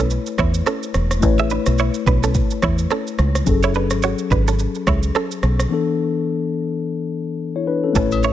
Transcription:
0.00 0.17 B1 medium
0.00 1.17 A3 medium
0.00 0.08 C#4 medium
0.00 1.18 E4 medium
0.00 1.19 B4 medium
0.00 1.20 C#5 medium
0.10 shaker medium
0.26 shaker soft
0.38 0.60 E2 medium
0.38 0.51 E4 medium
0.38 0.50 C#5 medium
0.38 kick medium
0.38 cross-stick medium
0.38 shaker medium
0.54 shaker medium
0.66 0.86 C#4 medium
0.66 0.86 A4 medium
0.66 cross-stick medium
0.66 shaker medium
0.83 shaker medium
0.94 1.23 E1 medium
0.94 cross-stick medium
0.94 shaker soft
1.11 cross-stick medium
1.11 shaker medium
1.20 1.57 A1 loud
1.20 3.42 A3 medium
1.20 3.42 E4 medium
1.20 3.43 B4 medium
1.20 kick loud
1.20 shaker medium
1.25 3.44 C#5 medium
1.38 1.48 G#4 medium
1.38 1.47 E5 medium
1.38 shaker medium
1.50 1.63 D4 medium
1.50 1.62 B4 medium
1.50 shaker medium
1.66 1.89 B1 medium
1.66 cross-stick medium
1.66 shaker loud
1.78 1.91 E4 medium
1.78 1.90 C#5 medium
1.78 shaker medium
1.94 shaker medium
2.06 2.41 B1 medium
2.06 2.19 D4 medium
2.06 2.18 B4 medium
2.06 kick medium
2.06 shaker medium
2.23 2.32 C#4 medium
2.23 2.31 A4 medium
2.23 shaker medium
2.34 kick medium
2.34 shaker medium
2.51 shaker soft
2.62 2.85 E2 medium
2.62 2.75 E4 medium
2.62 2.74 C#5 medium
2.62 kick medium
2.62 cross-stick loud
2.62 shaker medium
2.78 shaker medium
2.90 3.11 C#4 medium
2.90 3.10 A4 medium
2.90 cross-stick medium
2.90 shaker medium
3.07 shaker medium
3.19 3.41 C#2 medium
3.19 cross-stick medium
3.19 shaker soft
3.35 cross-stick medium
3.35 shaker medium
3.44 3.91 F#1 medium
3.44 5.66 F#3 medium
3.44 5.67 C#4 medium
3.44 5.68 G#4 medium
3.44 kick loud
3.44 shaker medium
3.49 5.68 A4 medium
3.63 3.72 E4 medium
3.63 3.72 C#5 medium
3.63 shaker medium
3.74 3.87 D4 medium
3.74 3.86 B4 medium
3.74 shaker medium
3.90 4.13 G#1 medium
3.90 cross-stick medium
3.90 shaker medium
4.02 4.15 F#4 medium
4.02 4.14 C#5 medium
4.02 shaker medium
4.18 shaker soft
4.31 4.65 G#1 medium
4.31 4.43 D4 medium
4.31 4.42 B4 medium
4.31 kick medium
4.31 shaker medium
4.48 4.56 C#4 medium
4.48 4.56 A4 medium
4.48 shaker medium
4.59 shaker medium
4.75 shaker soft
4.87 5.09 C#2 medium
4.87 4.99 E4 medium
4.87 4.99 C#5 medium
4.87 kick medium
4.87 cross-stick loud
4.87 shaker medium
5.03 shaker medium
5.15 5.35 C#4 medium
5.15 5.35 A4 medium
5.15 cross-stick medium
5.15 shaker medium
5.31 shaker medium
5.43 5.65 B1 medium
5.43 cross-stick medium
5.43 shaker medium
5.59 cross-stick medium
5.59 shaker medium
5.69 7.90 E3 medium
5.69 7.91 B3 medium
5.69 7.36 D4 medium
5.74 7.37 A4 medium
7.56 7.67 E4 medium
7.56 7.67 C#5 medium
7.67 7.83 D4 medium
7.67 7.83 B4 medium
7.84 8.11 C#4 medium
7.84 8.10 A4 medium
7.93 8.30 A1 loud
7.93 8.32 A3 medium
7.93 8.07 C#4 medium
7.93 8.32 E4 medium
7.93 8.07 A4 medium
7.93 8.32 B4 medium
7.93 kick loud
7.93 shaker medium
7.98 8.32 C#5 medium
8.11 high agogo medium
8.11 shaker soft
8.23 8.32 E4 medium
8.23 8.32 C#5 medium
8.23 shaker medium

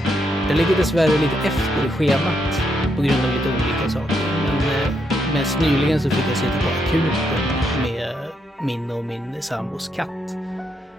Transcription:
0.05 0.53 G1 loud
0.05 0.55 G2 medium
0.05 0.56 D3 medium
0.05 0.56 G3 loud
0.05 snare loud
0.05 crash medium
0.44 kick medium
0.56 0.80 D1 loud
0.56 0.81 D2 medium
0.56 0.81 A2 loud
0.56 0.82 D3 loud
0.56 kick medium
0.56 crash medium
0.81 1.05 D1 medium
0.81 1.02 D2 medium
0.81 1.03 A2 medium
0.81 kick medium
0.96 snare soft
1.06 1.54 C2 medium
1.06 1.57 C3 medium
1.06 1.57 G3 loud
1.06 1.57 C4 medium
1.06 snare loud
1.06 crash medium
1.57 1.81 D1 loud
1.57 1.82 D2 medium
1.57 1.82 A2 medium
1.57 1.83 D3 medium
1.57 kick loud
1.57 crash medium
1.83 2.06 D1 medium
1.83 2.03 D2 medium
1.83 2.03 A2 medium
2.07 2.54 G1 medium
2.07 2.57 G2 medium
2.07 2.58 D3 medium
2.07 2.58 G3 loud
2.07 snare loud
2.07 crash medium
2.45 kick medium
2.58 2.82 D1 medium
2.58 2.82 D2 loud
2.58 2.82 A2 medium
2.58 2.84 D3 loud
2.58 kick medium
2.58 crash medium
2.83 3.07 D1 medium
2.83 3.04 D2 medium
2.83 3.04 A2 medium
2.83 kick medium
3.08 3.56 C2 loud
3.08 3.58 C3 medium
3.08 3.59 G3 medium
3.08 3.59 C4 loud
3.08 snare loud
3.08 crash medium
3.58 3.83 D1 loud
3.58 3.83 D2 medium
3.58 3.84 A2 medium
3.58 3.84 D3 medium
3.58 kick loud
3.58 crash medium
3.84 4.08 D1 medium
3.84 4.05 D2 medium
3.84 4.05 A2 medium
4.10 4.57 G1 loud
4.10 4.59 G2 loud
4.10 4.60 D3 medium
4.10 4.60 G3 loud
4.10 snare loud
4.10 crash medium
4.48 kick medium
4.60 4.84 D1 loud
4.60 4.85 D2 medium
4.60 4.85 A2 medium
4.60 4.86 D3 loud
4.60 kick medium
4.60 crash medium
4.85 5.09 D1 medium
4.85 5.06 D2 medium
4.85 5.06 A2 medium
4.85 kick medium
5.10 5.57 C2 loud
5.10 5.60 C3 loud
5.10 5.60 G3 medium
5.10 5.61 C4 loud
5.10 snare loud
5.10 crash medium
5.60 5.84 D1 medium
5.60 5.85 D2 medium
5.60 5.85 A2 medium
5.60 5.85 D3 medium
5.60 kick loud
5.60 crash medium
5.86 6.09 D1 medium
5.86 6.06 D2 medium
5.86 6.06 A2 medium
6.10 6.58 G1 loud
6.10 6.60 G2 medium
6.10 6.60 D3 medium
6.10 6.61 G3 loud
6.10 snare loud
6.10 crash medium
6.48 kick medium
6.60 7.08 F1 loud
6.60 7.10 F2 medium
6.60 7.11 C3 loud
6.60 7.11 F3 loud
6.60 kick loud
6.60 crash medium
6.86 kick medium
7.11 7.35 D1 medium
7.11 7.36 D2 medium
7.11 7.36 A2 medium
7.11 7.37 D3 loud
7.11 snare medium
7.36 7.60 C2 loud
7.36 7.61 C3 medium
7.36 7.61 G3 loud
7.36 7.62 C4 medium
7.36 mid tom medium
7.50 floor tom medium
7.62 7.86 D1 medium
7.62 7.82 D2 medium
7.62 7.83 A2 medium
7.62 7.83 D3 loud
7.62 kick loud
7.62 crash medium

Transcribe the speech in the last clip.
Jag ligger dessvärre lite efter i schemat på grund av lite olika saker, men eh, mest nyligen så fick jag sitta på akuten med min och min sambos katt.